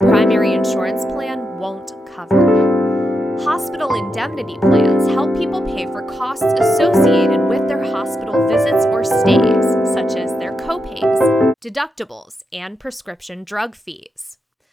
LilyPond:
\new Staff \with { instrumentName = "Grand piano" } { \time 6/8 \key a \minor \tempo 4. = 52 << { r2. | r2 c'''4 | r2 r16 <g' e''>16 <a' f''>16 <f' d''>16~ | <f' d''>16 r4. <e' c''>16 d''16 <g' e''>8 <b' g''>16~ |
<b' g''>16 r2 <g' e''>16 <e' c''>16 <c' a'>16 | } \\ { <g b c' e' a'>2. | <g c' d' f' g' a'>2. | <g c' d' f' a'>2. | <g c' d' e' b'>2. |
<g b c' e' g' a'>2. | } >> }